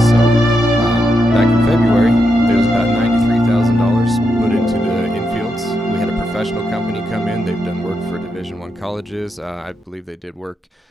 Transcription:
Already playing: grand piano A#1, cello section A#2, viola section D4 F4, violin section D5
0.25 grand piano D4, viola section F4
0.78 grand piano A#3, viola section D4 F4
1.31 grand piano F2, viola section E4, violin section E5
1.86 grand piano A#3, viola section D4, violin section F5
2.42 viola section C4, grand piano D4
3.00 grand piano A#3, viola section D4 F4
3.60 grand piano F2, violin section A5
4.22 grand piano F2, cello section F2, viola section A3 G4, violin section F5
4.29 grand piano F3
4.36 grand piano A3
4.43 grand piano C4
4.50 grand piano G4
4.57 grand piano C5

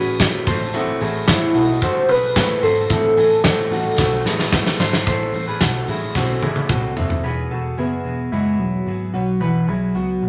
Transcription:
Already playing: picked electric bass A1, steel-string acoustic guitar C#4 E4 G#4, soft synth lead F#4, clean electric guitar B4
0.19 steel-string acoustic guitar A3 C#4 E4 G#4, kick, snare, closed hi-hat
0.47 picked electric bass A1, steel-string acoustic guitar A3 C4 F#4 A4, clean electric guitar C5, kick, open hi-hat
0.73 steel-string acoustic guitar A2 E3 A3 C4 F#4 A4, clean electric guitar E4, closed hi-hat
1.00 picked electric bass A1, steel-string acoustic guitar A3 C4 F#4 A4, clean electric guitar E4 G#4, open hi-hat
1.28 picked electric bass A1, steel-string acoustic guitar A2 E3 A3 C4 F#4 A4, soft synth lead E4, kick, snare, closed hi-hat
1.54 picked electric bass B1, steel-string acoustic guitar A3 C4 F#4 A4, clean electric guitar D#4, open hi-hat
1.82 picked electric bass A1, steel-string acoustic guitar A3 C4 F#4 A4, soft synth lead C5, kick, closed hi-hat
2.09 picked electric bass B1, steel-string acoustic guitar A3 C4 F#4 A4, clean electric guitar G#4 B4, soft synth lead B4, open hi-hat
2.36 picked electric bass A1, steel-string acoustic guitar A2 E3 A3 C4 F#4 A4, kick, snare, closed hi-hat
2.63 picked electric bass G#1, steel-string acoustic guitar A3 C4 F#4 A4, soft synth lead A4, clean electric guitar C5, open hi-hat
2.90 picked electric bass A1, steel-string acoustic guitar A2 E3 A3 C4 F#4 A4, clean electric guitar E4, kick, closed hi-hat
3.17 picked electric bass A1, steel-string acoustic guitar A3 C4 F#4 A4, clean electric guitar E4 G#5, open hi-hat
3.44 picked electric bass A1, steel-string acoustic guitar A2 E3 A3 C4 F#4 A4, kick, snare, closed hi-hat
3.71 picked electric bass A1, steel-string acoustic guitar A3 C4 F#4 A4, clean electric guitar D#4, open hi-hat
3.98 picked electric bass B1, steel-string acoustic guitar A3 C4 F#4 A4, kick, snare
4.25 picked electric bass A1, steel-string acoustic guitar A3 C4 F#4 A4, clean electric guitar G#4 B4, snare
4.39 snare
4.52 steel-string acoustic guitar A2 E3 A3 C4 F#4 A4, kick, snare
4.66 snare
4.79 picked electric bass G#1, steel-string acoustic guitar A3 C4 F#4 A4, clean electric guitar C5, snare
4.93 snare
5.07 picked electric bass A1, steel-string acoustic guitar A2 E3 A3 C4 F#4 A4, clean electric guitar C5, kick, closed hi-hat
5.34 picked electric bass A1, steel-string acoustic guitar A3 C4 F#4 A4, open hi-hat
5.48 clean electric guitar G#4 B4
5.61 picked electric bass B1, steel-string acoustic guitar A3 C4 F#4 A4, kick, snare, closed hi-hat
5.88 picked electric bass A1, steel-string acoustic guitar A3 C4 F#4 A4, clean electric guitar E4 G#4, open hi-hat
6.15 picked electric bass B1, steel-string acoustic guitar A2 E3 A3 C4 F#4 A4, kick, snare
6.42 picked electric bass A1, steel-string acoustic guitar A3 C4 F#4 A4, clean electric guitar E4 G#4, high tom
6.56 high tom
6.69 picked electric bass C2, steel-string acoustic guitar A3 C4 F#4 A4, kick, mid tom
6.96 picked electric bass F#1, steel-string acoustic guitar A3 C4 F#4 A4, clean electric guitar E4, floor tom
7.10 floor tom
7.24 picked electric bass E1, steel-string acoustic guitar E3 F#3 B3 F#4 G#4, clean electric guitar B4
7.50 picked electric bass E1, steel-string acoustic guitar B3 F#4 G#4, clean electric guitar A4
7.77 picked electric bass F#1, steel-string acoustic guitar F#3 B3 F#4 G#4, soft synth lead B3, clean electric guitar E4
8.05 picked electric bass E1, steel-string acoustic guitar B3 F#4 G#4
8.32 picked electric bass F#1, steel-string acoustic guitar E3 F#3 B3 F#4 G#4, soft synth lead G#3, clean electric guitar E4
8.59 picked electric bass E1, soft synth lead F#3, steel-string acoustic guitar B3 F#4 G#4
8.86 picked electric bass G#1, steel-string acoustic guitar F#3 B3 F#4 G#4
9.13 picked electric bass B1, soft synth lead F#3, steel-string acoustic guitar F#3 B3 F#4 B4
9.40 picked electric bass B1, steel-string acoustic guitar B2 E3 F#3 B3 F#4 B4, soft synth lead E3
9.67 picked electric bass B1, soft synth lead F#3, steel-string acoustic guitar F#3 B3 F#4 B4, clean electric guitar E4 G#4
9.95 picked electric bass C#2, steel-string acoustic guitar F#3 B3 F#4 B4
10.22 picked electric bass B1, steel-string acoustic guitar F#3 B3 F#4 B4

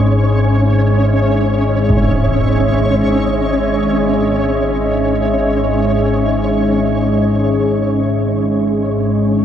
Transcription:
Already playing: synth drone G#1 G#2, ambient pad G#3 C#4 G#4 D#5 E5, synth texture C#4 C#5
1.90 impact

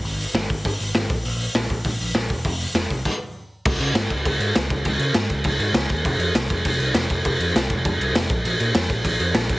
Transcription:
0.04 picked electric bass G#1, open hi-hat
0.20 open hi-hat
0.34 picked electric bass G#1, snare, open hi-hat
0.50 picked electric bass G#1, kick, open hi-hat
0.65 picked electric bass G#1, kick, open hi-hat
0.80 picked electric bass G#1, open hi-hat
0.94 picked electric bass G#1, snare, open hi-hat
1.09 picked electric bass A#1, kick, open hi-hat
1.25 picked electric bass A#1, open hi-hat
1.40 open hi-hat
1.55 picked electric bass A#1, snare, open hi-hat
1.70 picked electric bass A#1, kick, open hi-hat
1.84 picked electric bass A#1, kick, open hi-hat
2.00 picked electric bass A#1, open hi-hat
2.15 picked electric bass A#1, snare, open hi-hat
2.30 picked electric bass E1, kick, open hi-hat
2.44 picked electric bass F1, kick, open hi-hat
2.60 open hi-hat
2.74 picked electric bass F1, snare, open hi-hat
2.90 picked electric bass C2, kick, open hi-hat
3.05 kick, crash
3.65 picked electric bass C#2, kick, crash
3.80 picked electric bass C#3, crash
3.94 picked electric bass G#2, snare, crash
4.10 picked electric bass C#2, kick, crash
4.25 picked electric bass C#2, kick, crash
4.40 picked electric bass G#2, crash
4.55 picked electric bass C#2, snare, crash
4.70 picked electric bass C#2, kick, crash
4.85 picked electric bass C#2, kick, crash
4.99 picked electric bass C#3, crash
5.14 picked electric bass G#2, snare, crash
5.29 picked electric bass C#2, kick, crash
5.44 picked electric bass C#2, kick, crash
5.59 picked electric bass G#2, crash
5.73 picked electric bass C#2, snare, crash
5.89 picked electric bass D#2, kick, crash
6.04 picked electric bass F1, kick, crash
6.18 picked electric bass F2, crash
6.34 picked electric bass C2, snare, crash
6.50 picked electric bass F1, kick, crash
6.65 picked electric bass F1, kick, crash
6.79 picked electric bass C2, crash
6.94 picked electric bass F1, snare, crash
7.10 picked electric bass F1, kick, crash
7.25 picked electric bass F1, kick, crash
7.39 picked electric bass F2, crash
7.55 picked electric bass C2, snare, crash
7.70 picked electric bass F1, kick, crash
7.85 picked electric bass F1, kick, crash
7.99 picked electric bass C2, crash
8.14 picked electric bass F1, snare, crash
8.30 picked electric bass A#1, kick, crash
8.44 picked electric bass A#1, crash
8.60 picked electric bass A#2, crash
8.75 picked electric bass F2, snare, crash
8.89 picked electric bass A#1, kick, crash
9.04 picked electric bass A#1, kick, crash
9.20 picked electric bass F2, crash
9.34 picked electric bass A#1, snare, crash
9.50 picked electric bass A#1, kick, crash

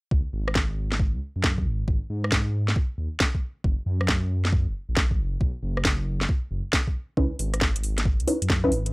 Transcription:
0.11 detuned saw bass C#2, kick
0.33 detuned saw bass G#1
0.48 cross-stick
0.55 kick, snare
0.92 snare
1.00 kick
1.14 detuned saw bass C#2
1.36 detuned saw bass F#2
1.44 kick, snare
1.58 kick
1.66 detuned saw bass G#1
1.88 detuned saw bass G#1, kick
2.10 detuned saw bass G#2
2.24 cross-stick
2.32 kick, snare
2.68 snare
2.76 kick
2.98 detuned saw bass D#2
3.20 kick, snare
3.35 kick
3.64 detuned saw bass F#1, kick
3.86 detuned saw bass F#2
4.01 cross-stick
4.08 kick, snare
4.45 snare
4.53 kick
4.67 detuned saw bass F#1
4.89 detuned saw bass A#1
4.97 kick, snare
5.11 kick
5.19 detuned saw bass F#1
5.41 detuned saw bass B1, kick
5.63 detuned saw bass F#1
5.77 cross-stick
5.85 kick, snare
6.21 snare
6.29 kick
6.51 detuned saw bass F#1
6.73 kick, snare
6.87 kick
7.17 detuned saw bass C#2, synth stab C#4 D#4 E4 B4, kick
7.39 detuned saw bass G#1, open hi-hat
7.54 cross-stick, closed hi-hat
7.61 kick, snare
7.76 closed hi-hat
7.83 open hi-hat
7.98 snare, closed hi-hat
8.05 kick
8.20 detuned saw bass C#2, closed hi-hat
8.27 synth stab C#4 D#4 E4 B4, open hi-hat
8.42 detuned saw bass F#2, closed hi-hat
8.50 kick, snare
8.64 synth stab C#4 D#4 E4 B4, kick
8.72 detuned saw bass G#1, open hi-hat
8.86 closed hi-hat

